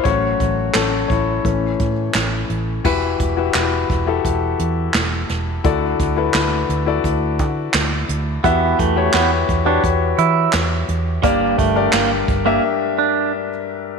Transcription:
<<
  \new Staff \with { instrumentName = "Grand piano" } { \time 4/4 \key e \dorian \tempo 4 = 86 <fis' cis''>4 <cis' a'>8 <e' cis''>4. r4 | <e' fis' g' b'>8 r16 <e' fis' g' b'>8. r16 <e' fis' g' a'>4. r8. | <e' fis' a' d''>8 r16 <e' fis' a' b'>8. r16 <e' fis' a' d''>4. r8. | <fis' g' b' e''>8 r16 <fis' g' b' cis''>8. r16 <fis' g' b' cis''>4. r8. |
<d' g' bes' d''>8 r16 <d' g' bes' d''>8. r16 <d' g' bes' e''>4. r8. | }
  \new Staff \with { instrumentName = "Grand piano" } { \clef bass \time 4/4 \key e \dorian <fis a cis'>2 <e a cis'>8 r4. | e4. r2 r8 | d4. r2 r8 | e4. r2 r8 |
g,4. r2 r8 | }
  \new Staff \with { instrumentName = "Clean electric guitar" } { \time 4/4 \key e \dorian r1 | r1 | r1 | b8 a8 b16 r8 d'16 r8 e'8 r4 |
bes8 a8 bes16 r8 bes16 r8 d'8 r4 | }
  \new Staff \with { instrumentName = "Fingered electric bass" } { \clef bass \time 4/4 \key e \dorian a,,8 a,,8 a,,8 a,,8 a,,8 a,8 a,,8 a,,8 | e,,8 e,,8 e,,8 e,,8 e,,8 e,8 e,,8 e,,8 | d,8 d,8 d,8 d,8 d,8 d8 d,8 d,8 | e,8 e,8 e,8 e,8 e,8 e8 e,8 e,8 |
g,,8 g,,8 g,,8 g,,8 r2 | }
  \new DrumStaff \with { instrumentName = "Drums" } \drummode { \time 4/4 <hh bd>8 <hh bd>8 <hc hh sn>8 <hh bd>8 <hh bd>8 <hh bd>8 <hc hh sn>8 hh8 | <cymc bd>8 <hh bd>8 <hc hh sn>8 <hh bd>8 <hh bd>8 hh8 <hc hh sn>8 <hh sn>8 | <hh bd>8 <hh bd>8 <hc hh sn>8 hh8 <hh bd>8 <hh bd>8 <hc hh sn>8 hh8 | <hh bd>8 <hh bd>8 <hc hh sn>8 <hh bd>8 <hh bd>8 hh8 <hc hh sn>8 hh8 |
<hh bd>8 <hh bd>8 <hc hh sn>8 <hh bd>8 r4 r4 | }
>>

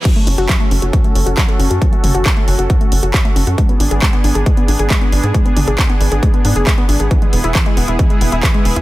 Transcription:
<<
  \new Staff \with { instrumentName = "Supersaw synth" } { \time 4/4 \key fis \minor \tempo 4 = 136 << { <fis' a'>1~ | <fis' a'>1 | <d' gis'>1~ | <d' gis'>1 |
<e' gis'>1 | } \\ { cis'1~ | cis'1 | b1~ | b1~ |
b1 | } >> }
  \new Staff \with { instrumentName = "Synth arpeggio sound" } { \time 4/4 \key fis \minor fis16 a16 cis'16 fis'16 fis16 a16 cis'16 fis'16 fis16 a16 cis'16 fis'16 fis16 a16 cis'16 fis'16 | fis16 a16 cis'16 fis'16 fis16 a16 cis'16 fis'16 fis16 a16 cis'16 fis'16 fis16 a16 cis'16 fis'16 | gis16 b16 d'16 gis'16 gis16 b16 d'16 gis'16 gis16 b16 d'16 gis'16 gis16 b16 d'16 gis'16 | gis16 b16 d'16 gis'16 gis16 b16 d'16 gis'16 gis16 b16 d'16 gis'16 gis16 b16 d'16 gis'16 |
e16 gis16 b16 e'16 e16 gis16 b16 e'16 e16 gis16 b16 e'16 e16 gis16 b16 e'16 | }
  \new Staff \with { instrumentName = "Analog synth bass" } { \clef bass \time 4/4 \key fis \minor r8 fis,,16 fis,,16 r8 fis,,16 fis,,16 r8 fis,,16 fis,,16 r8 fis,,16 fis,16 | r8 fis,,16 fis,,16 r8 fis,,16 fis,,16 r8 fis,,16 fis,,16 r8 fis,,16 fis,16 | r8 gis,,16 gis,,16 r8 gis,,16 gis,,16 r8 gis,,16 gis,,16 r8 gis,,16 gis,16 | r8 gis,,16 gis,,16 r8 gis,,16 gis,,16 r8 gis,16 fis,,16 r8 gis,,16 gis,,16 |
r8 e,,16 e,,16 r8 e,,16 e,,16 r8 e,,16 e,,16 r8 e,,16 e,16 | }
  \new DrumStaff \with { instrumentName = "Drums" } \drummode { \time 4/4 <cymc hh bd>16 hh16 hho16 hh16 <hc hh bd>16 hh16 hho16 hh16 <hh bd>16 hh16 hho16 hh16 <hc hh bd>16 hh16 hho16 hh16 | <hh bd>16 hh16 <hho toml>16 hh16 <hc hh bd>16 hh16 hho16 hh16 <hh bd>16 hh16 hho16 hh16 <hc hh bd>16 hh16 hho16 hh16 | <hh bd>16 hh16 hho16 hh16 <hc hh bd>16 hh16 hho16 hh16 <hh bd>16 hh16 hho16 hh16 <hc hh bd>16 hh16 hho16 hh16 | <hh bd>16 hh16 <hho toml>16 hh16 <hc hh bd>16 hh16 hho16 hh16 <hh bd>16 hh16 hho16 hh16 <hc hh bd>16 hh16 hho16 hh16 |
<hh bd>16 hh16 hho16 hh16 <hc hh bd>16 hh16 hho16 hh16 <hh bd>16 hh16 hho16 hh16 <hc hh bd>16 hh16 hho16 hh16 | }
>>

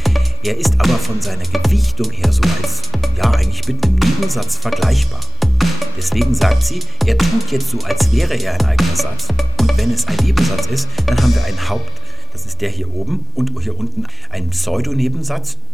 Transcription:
\new DrumStaff \with { instrumentName = "Drums" } \drummode { \time 4/4 \tempo 4 = 151 <hh bd>16 ss16 hh8 hh8 <hh bd>8 <hh sn>8 hh8 hh8 hh16 ss16 | <hh bd>8 hh8 hh8 <hh bd>8 <hh sn>8 <hh ss>8 hh16 bd16 <hh ss>8 | <hh bd>16 ss16 hh8 hh8 <hh bd>8 <hh sn>8 <hh ss>8 hh8 hh16 ss16 | <cymc hh bd>8 hh8 hh8 <hh bd>8 <hh sn>8 <hh ss>8 hh16 bd16 <hh ss>8 |
<cymc hh bd>16 ss16 hh8 hh8 <hh bd>8 <hh sn>8 hh8 hh8 hh16 ss16 | <cymc hh bd>8 hh8 hh8 <hh bd>8 <hh sn>8 <hh ss>8 hh16 bd16 <hh ss>8 | <cymc hh bd>16 ss16 hh8 hh16 sn16 <hh bd>8 <hh sn>8 <hh ss>8 hh8 <hh bd>16 ss16 | <cymc bd>4 r4 r4 r4 |
r4 r4 r4 r4 | }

